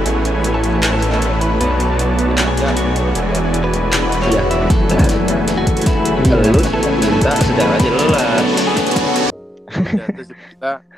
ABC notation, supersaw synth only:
X:1
M:4/4
L:1/16
Q:1/4=155
K:F#m
V:1 name="Supersaw synth"
[A,EBcg]3 [A,EBcg]6 [A,EBcg] z [A,EBcg] [A,EBcb]4 | [B,Fcda]3 [B,Fcda]6 [B,Fcda] z [B,Fcda] [B,Fcdc']4 | [E,EFdg]3 [E,EFdg]6 [E,EFdg] [E,EFdb] [E,EFdc'] z2 [E,EFdb]2 | [F,B]3 [F,EABg]6 [F,EABg] z [F,EABg] [F,EABb]4 |
[A,EBc]3 [Bc]6 [A,EBcg] z [A,EBcg] [A,EBcb]4 | [B,Fcda]3 [B,a]6 [B,Fcda] z [B,Fcda] [B,Fcdc']4 |]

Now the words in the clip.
subjeknya cewek tapi di sini tidak ada predikatnya kayak foto Iya. cewek itu nggak ada gitu Iya. Lu tidak minta secara jelas. Udah, terus kita